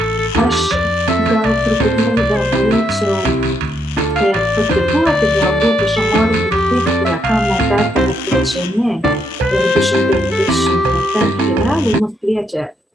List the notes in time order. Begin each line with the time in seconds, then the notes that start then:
Already playing: A4
0.00 A1
0.18 A4, high conga
0.35 E2 D4 F4 G4 A4, bombo low, bombo rim, high conga, high timbale, short guiro
0.52 high timbale, short guiro
0.71 F2 D5, bombo low, high conga, high timbale, long guiro
1.08 C4 F4 A4 E5, bombo rim, high conga, high timbale, short guiro
1.26 high conga, high timbale, short guiro
1.44 C2 D5, high timbale, long guiro
1.63 high conga
1.80 A2 C4 F4 A4 C5, bombo low, bombo rim, high conga, high timbale, low timbale, short guiro
1.98 high timbale, short guiro
2.16 C2 D5, bombo low, high conga, high timbale, long guiro
2.36 C5
2.52 C4 E4 G4, bombo rim, high conga, high timbale, short guiro
2.71 E5, high conga, high timbale, short guiro
2.89 G2, high timbale, long guiro
3.08 high conga
3.25 C2 C4 E4 G4, bombo low, bombo rim, high conga, high timbale, short guiro
3.43 high conga, high timbale, short guiro
3.61 D2, bombo low, high conga, high timbale, long guiro
3.97 D4 F4 A4, bombo rim, high conga, high timbale, short guiro
4.16 F5, high timbale, short guiro
4.33 A1 D5, high timbale, long guiro
4.53 high conga
4.69 F2 D4 F4 C5, bombo low, bombo rim, high conga, high timbale, short guiro
4.88 high conga, high timbale, short guiro
5.06 D2 D5, bombo low, high conga, high timbale, long guiro
5.42 D4 F4 A4, bombo rim, high conga, high timbale, short guiro
5.60 D5, high timbale, short guiro
5.78 A1, high timbale, long guiro
5.96 A4, high conga
6.13 F2 D4 F4 C5, bombo low, bombo rim, high conga, high timbale, short guiro
6.33 high conga, high timbale, short guiro
6.51 F2 G4, bombo low, high conga, high timbale, long guiro
6.86 C4 F4 A4 D5, bombo rim, high conga, high timbale, short guiro
7.05 E5, high timbale, short guiro
7.24 C2 F5, bombo rim, high timbale, long guiro
7.42 high conga
7.59 A2 C4 F4 A4, bombo low, bombo rim, high conga, high timbale, short guiro
7.78 F5, high conga, high timbale, short guiro
7.96 C2 C4 E4 G4 C5, bombo low, low conga, high timbale, long guiro
8.31 C2 C4 E4 G4 C5, bombo low, low conga, high timbale, long guiro
9.04 D2 D4 F4 A4 D5, bombo low, low conga, high timbale, long guiro
9.40 C2 C5, bombo low, bombo rim, cowbell, high conga, long guiro
9.75 G2 C4 E4 G4, bombo rim, high conga, short guiro
9.93 C4 E4 G4, bombo rim, short guiro
10.12 G2 C5, bombo low, bombo rim, cowbell, high conga, long guiro
10.31 A4
10.48 E2 C4 E4 G4, bombo rim, high conga, short guiro
10.66 bombo rim, short guiro
10.85 C2, bombo low, bombo rim, cowbell, high conga, long guiro
11.21 G2 C4 E4 A#4, bombo rim, high conga, short guiro
11.39 C4 E4 A4, bombo rim, short guiro
11.57 G2, bombo low, bombo rim, cowbell, high conga, long guiro
11.93 E2 C4 E4 G4, bombo low, bombo rim, high conga, low conga, short guiro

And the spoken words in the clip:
Aš gal truputėlį dar norėčiau e, pacituoti galbūt iš Amoris Leticija, kam mes esame kviečiami. Ir 225 skireliai mus kviečia,